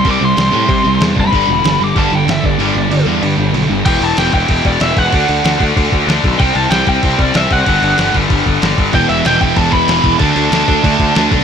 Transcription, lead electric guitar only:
X:1
M:4/4
L:1/8
Q:1/4=189
K:Em
V:1 name="Lead electric guitar"
d' c' c'4 z b- | b3 d' a g e d- | d3 z4 z | g a g g2 d e f- |
f3 z4 z | g a g g2 d e f- | f3 z4 z | g e g g a b3 |
a a6 z |]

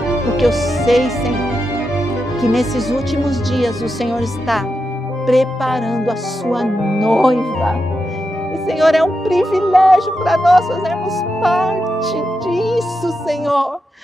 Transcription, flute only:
X:1
M:3/4
L:1/8
Q:1/4=161
K:Cm
V:1 name="Flute"
z6 | z6 | z6 | z6 |
g3 c'3 | a3 g f a | g3 c' b a | g4- g z |
[K:Eb] b2 e'2 d'2 | c'2 b2 a2 | =a3 d' c'2 | b4- b z |]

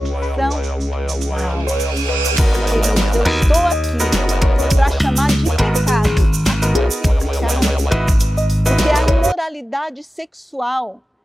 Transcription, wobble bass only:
X:1
M:4/4
L:1/16
Q:"Swing 16ths" 1/4=103
K:G#m
V:1 name="Wobble bass" clef=bass
C,,16 | G,,,6 z6 F,,,3 C,,- | C,,2 z3 D,, z8 B,,, z | C,,6 z6 B,,,3 F,, |]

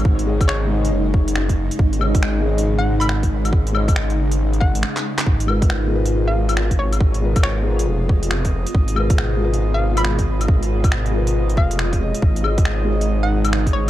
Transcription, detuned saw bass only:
X:1
M:4/4
L:1/8
Q:"Swing 16ths" 1/4=138
K:G#dor
V:1 name="Detuned saw bass" clef=bass
G,,,4 F,,,3 z | G,,,8 | G,,,6 z2 | G,,,8 |
G,,,4 E,,,3 z | G,,,8 | G,,,4- G,,, E,,,2 z | G,,,8 |]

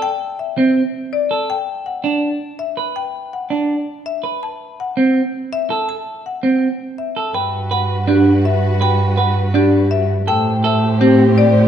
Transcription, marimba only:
X:1
M:4/4
L:1/8
Q:1/4=164
K:G
V:1 name="Marimba"
g z e z3 d z | g z f z3 e z | g z f z3 e z | a z f z3 e z |
a z f z3 e z | g z f z G z e z | g z f z G z e z | g z e z G z d z |]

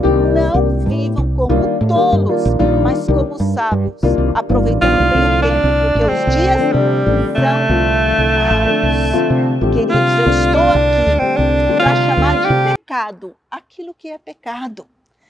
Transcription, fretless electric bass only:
X:1
M:4/4
L:1/16
Q:"Swing 16ths" 1/4=94
K:Dphr
V:1 name="Fretless electric bass" clef=bass
C,,3 C,,2 A,,2 C,,2 C,, z A,, z G,, z B,,, | B,,,2 z C,, z G,, z G,, z C,, C,, z G,,, A,,, B,,, C,, | C,,3 C,,2 A,,, z C,,2 z C,2 A,,, z C,2 | C,,3 C,,2 A,,, z C,,2 z C,2 A,,, z C,2 |
C,,3 C,,2 D,, z C,,2 z C,2 D,, z C,2 |]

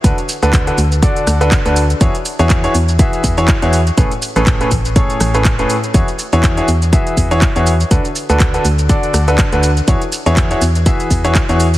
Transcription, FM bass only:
X:1
M:4/4
L:1/16
Q:"Swing 16ths" 1/4=122
K:Emix
V:1 name="FM bass" clef=bass
D,, z2 D,,2 z D,,2 z2 D,,2 z D,,2 z | E,, z2 E,,2 z E,,2 z2 E,,2 z E,,2 z | A,,, z2 A,,,2 z A,,,2 z2 A,,,3 E,,, z2 | E,, z2 E,,2 z E,,2 z2 E,,2 z E,,2 z |
D,, z2 D,,2 z D,,2 z2 D,,2 z D,,2 z | E,, z2 E,,2 z E,,2 z2 E,,2 z E,,2 z |]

